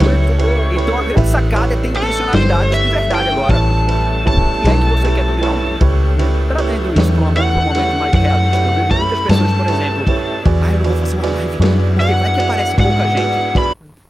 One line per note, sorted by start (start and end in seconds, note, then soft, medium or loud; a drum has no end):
0.00 1.13 C#2 medium
0.00 1.13 A3 medium
0.00 1.13 C#4 medium
0.00 0.28 E4 medium
0.00 1.13 E4 medium
0.00 0.29 G4 medium
0.00 1.14 G4 medium
0.00 0.28 B4 medium
0.00 0.29 C#5 medium
0.00 1.14 C#5 loud
0.00 snare loud
0.00 ride medium
0.38 0.68 E4 medium
0.38 0.68 G4 medium
0.38 0.68 B4 medium
0.38 0.68 C#5 medium
0.38 ride medium
0.76 1.06 E4 medium
0.76 1.06 G4 medium
0.76 1.06 B4 medium
0.76 1.07 C#5 medium
0.76 ride medium
1.14 2.29 A1 medium
1.14 5.77 G3 medium
1.14 5.76 A3 medium
1.14 5.77 C#4 medium
1.14 5.77 E4 medium
1.14 1.45 E4 medium
1.14 1.45 G4 medium
1.14 1.45 B4 medium
1.14 1.46 E5 medium
1.14 kick loud
1.14 ride medium
1.54 1.84 E4 medium
1.54 1.84 G4 medium
1.54 1.84 B4 medium
1.54 1.84 C#5 medium
1.54 ride medium
1.93 2.23 E4 medium
1.93 2.23 G4 soft
1.93 2.33 A4 medium
1.93 2.23 B4 soft
1.93 2.23 C#5 medium
1.93 ride medium
2.32 3.46 G1 medium
2.32 2.61 E4 medium
2.32 2.62 G4 soft
2.32 2.62 B4 soft
2.32 2.71 C5 medium
2.32 2.62 E5 medium
2.32 snare loud
2.32 ride medium
2.70 3.00 E4 medium
2.70 3.00 G4 soft
2.70 3.00 B4 soft
2.70 3.01 C#5 medium
2.70 3.10 E5 medium
2.70 ride medium
3.10 3.39 E4 medium
3.10 3.39 G4 medium
3.10 3.39 B4 soft
3.10 3.40 C#5 medium
3.10 ride medium
3.15 3.50 G5 medium
3.48 4.62 A1 medium
3.48 3.78 E4 medium
3.48 3.78 G4 soft
3.48 3.78 B4 medium
3.48 3.78 C#5 medium
3.48 4.25 A5 medium
3.48 kick medium
3.48 ride medium
3.87 4.17 E4 medium
3.87 4.16 G4 medium
3.87 4.17 B4 medium
3.87 4.17 E5 medium
3.87 ride medium
4.25 4.55 E4 medium
4.25 4.55 G4 medium
4.25 4.55 B4 medium
4.25 4.55 C#5 medium
4.25 5.78 A5 loud
4.25 kick medium
4.25 ride medium
4.64 5.77 B1 medium
4.64 4.94 E4 medium
4.64 4.95 G4 medium
4.64 4.95 B4 medium
4.64 4.95 C#5 medium
4.64 snare loud
4.64 ride medium
5.03 5.33 E4 medium
5.03 5.32 G4 soft
5.03 5.33 B4 soft
5.03 5.33 C#5 medium
5.03 ride medium
5.42 5.71 E4 medium
5.42 5.71 G4 medium
5.42 5.71 B4 medium
5.42 5.72 C#5 medium
5.42 ride medium
5.78 6.94 C#2 medium
5.78 10.40 A3 medium
5.78 10.41 C#4 medium
5.78 10.40 E4 medium
5.78 6.10 E4 medium
5.78 10.40 G4 medium
5.78 6.10 B4 medium
5.78 6.10 C#5 medium
5.78 kick loud
5.78 ride medium
5.82 6.11 G4 medium
6.19 6.48 E4 medium
6.19 6.49 G4 medium
6.19 6.49 B4 medium
6.19 6.49 C#5 medium
6.19 ride medium
6.58 6.87 E4 medium
6.58 6.87 G4 medium
6.58 6.87 B4 medium
6.58 6.87 C#5 medium
6.58 ride medium
6.96 8.09 E2 medium
6.96 7.26 E4 medium
6.96 7.26 G4 medium
6.96 7.26 B4 medium
6.96 7.26 C#5 medium
6.96 snare loud
6.96 ride medium
7.35 7.65 E4 medium
7.35 7.65 G4 soft
7.35 7.65 B4 soft
7.35 7.65 C#5 medium
7.35 8.12 F#5 loud
7.35 ride medium
7.75 8.04 E4 medium
7.75 8.04 G4 medium
7.75 8.04 B4 soft
7.75 8.04 C#5 medium
7.75 snare soft
7.75 ride medium
8.13 9.26 F#2 medium
8.13 8.42 E4 medium
8.13 8.42 G4 medium
8.13 8.43 B4 soft
8.13 8.43 C#5 medium
8.13 8.89 F#5 medium
8.13 kick medium
8.13 ride medium
8.52 8.81 E4 medium
8.52 8.81 G4 medium
8.52 8.82 B4 medium
8.52 8.82 C#5 medium
8.52 ride medium
8.91 9.20 E4 medium
8.91 9.20 G4 medium
8.91 9.20 B4 medium
8.91 9.20 C#5 medium
8.91 9.28 B5 medium
8.91 kick medium
8.91 ride medium
9.29 10.42 G2 medium
9.29 9.59 E4 medium
9.29 9.59 G4 medium
9.29 9.59 B4 medium
9.29 9.59 C#5 medium
9.29 10.42 A5 medium
9.29 snare loud
9.29 ride medium
9.68 9.97 E4 medium
9.68 9.97 G4 soft
9.68 9.98 B4 soft
9.68 9.98 C#5 medium
9.68 ride medium
10.07 10.36 E4 medium
10.07 10.36 G4 soft
10.07 10.36 B4 soft
10.07 10.37 C#5 medium
10.07 kick medium
10.07 ride medium
10.43 11.58 E2 medium
10.43 13.74 B3 medium
10.43 13.74 D4 medium
10.43 13.74 E4 medium
10.43 10.75 F#4 medium
10.43 13.74 G#4 medium
10.43 10.75 G#4 medium
10.43 10.75 B4 medium
10.43 10.75 D5 medium
10.43 kick loud
10.43 ride medium
10.84 11.13 F#4 medium
10.84 11.14 G#4 medium
10.84 11.13 B4 medium
10.84 11.14 D5 medium
10.84 ride medium
11.22 11.51 F#4 medium
11.22 11.52 G#4 medium
11.22 11.52 B4 medium
11.22 11.52 D5 medium
11.22 snare soft
11.22 ride medium
11.60 12.73 F#2 medium
11.60 11.90 F#4 medium
11.60 11.90 G#4 medium
11.60 11.90 B4 medium
11.60 11.90 D5 medium
11.60 ride medium
11.64 snare loud
12.00 12.29 F#4 medium
12.00 12.29 G#4 soft
12.00 12.29 B4 soft
12.00 12.29 D5 medium
12.00 12.75 F#5 medium
12.00 ride medium
12.38 12.67 F#4 medium
12.38 12.67 G#4 soft
12.38 12.68 B4 soft
12.38 12.68 D5 medium
12.38 ride medium
12.77 13.74 G#2 medium
12.77 13.06 F#4 medium
12.77 13.06 G#4 medium
12.77 13.07 B4 soft
12.77 13.07 D5 medium
12.77 13.54 F#5 medium
12.77 kick medium
12.77 ride medium
13.16 13.45 F#4 medium
13.16 13.45 G#4 soft
13.16 13.46 B4 soft
13.16 13.45 D5 medium
13.16 ride medium
13.55 13.74 F#4 medium
13.55 13.74 G#4 medium
13.55 13.74 B4 medium
13.55 13.74 D5 medium
13.55 13.74 B5 medium
13.55 kick medium
13.55 ride medium